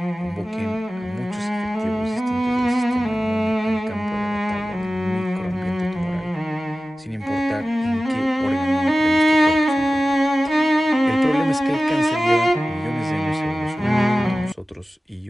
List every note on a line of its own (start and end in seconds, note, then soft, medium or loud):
0.00 0.47 F3 medium
0.46 0.88 A3 medium
0.89 1.32 F#3 medium
1.31 1.75 G#3 medium
1.74 2.18 A3 medium
2.18 3.05 B3 medium
3.05 3.93 A3 medium
3.92 4.74 G#3 medium
4.73 5.53 F#3 medium
5.54 5.95 F#3 medium
5.95 6.38 F3 medium
6.37 6.81 D#3 medium
7.23 7.62 C#4 medium
7.65 8.06 A#3 medium
8.05 8.47 C4 medium
8.47 8.87 C#4 medium
8.87 9.69 D#4 medium
9.68 10.50 C#4 medium
10.50 10.91 D#4 medium
10.92 11.34 C4 medium
11.33 11.75 C#4 medium
11.74 12.17 D#4 medium
12.17 12.59 F4 medium
12.58 13.79 D#3 medium
13.81 14.21 B2 medium
13.81 14.24 G#3 medium
14.25 14.52 F#3 medium